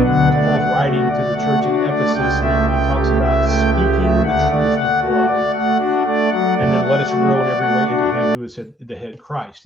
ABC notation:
X:1
M:4/4
L:1/16
Q:1/4=58
K:D
V:1 name="Pipe organ"
[D,f] [A,d] f [A,F] d [A,f] [DF] [A,d] [C,g] [A,e] g [A,G] e [A,g] G [A,e] | [D,f] [A,d] f [A,F] d [A,f] [DF] [A,d] [F,f] [A,d] f [A,F] d [A,f] [DF] [A,d] |]
V:2 name="Pipe organ" clef=bass
D,, z6 z C,,8 | D,, z12 z3 |]